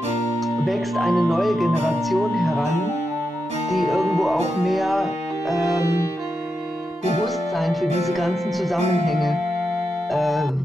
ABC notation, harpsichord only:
X:1
M:4/4
L:1/8
Q:1/4=69
K:Fmix
V:1 name="Harpsichord"
[B,DB]4 [B,DB]4 | [B,EB]2 [B,EB]6 | [A,CF]2 [A,CF]2 [A,CF]4 |]
V:2 name="Harpsichord" clef=bass
B,,6 D,2 | E,8 | F,8 |]